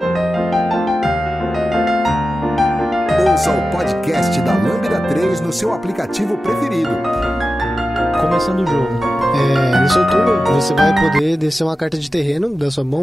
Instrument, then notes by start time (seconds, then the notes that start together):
grand piano
0.00 F2 C5
0.15 D#5
0.34 A3 C4 F4 F5
0.52 G5
0.71 A3 C4 F4 A5
0.87 G5
1.03 D#2 F5
1.40 A3 C4 F4
1.54 D#5
1.72 A3 C4 F4 F5
1.87 F5
2.05 D2 A#5
2.42 A#3 D4 F4
2.58 G5
2.79 A#3 D4 F4
2.92 F5
3.09 D#2 D#5
3.26 G5
3.44 G3 C4 G4 F5
3.81 G3 C4 G4 D#5
4.14 F2 A3 C4 F4 F5
4.48 G2 G3 A#3 A#4 D5
4.65 C5
4.85 F2 A3 C4 F4 D5
5.04 C5
5.22 A#2 C5
5.58 C5
5.64 A#3 D4 F4 A#4
6.09 A#3 D4 F4
6.46 A#2 C#5 C#6
6.85 A#3 C#4 F4 F5 F6
7.04 D#5 D#6
7.22 A#3 C#4 F4 F5 F6
7.40 G#5 G#6
7.60 A#2 A5 A6
7.78 F5 F6
7.96 C4 D#4 F4 F5 F6
8.14 D#5 D#6
8.31 C4 D#4 F4 C5 C6
8.67 A#2 A#4 A#5
9.02 A#3 C#4 F4 C#5 C#6
9.21 C5 C6
9.38 A#3 C#4 F4 C#5 C#6
9.55 F5 F6
9.73 F#2 F#5 F#6
9.90 D#5 D#6
10.08 A#3 C#4 F#4 D#5 D#6
10.26 C#5 C#6
10.45 A#3 C#4 F#4 A#4 A#5
10.78 G2 G5 G6
10.97 A#5 A#6
11.15 C7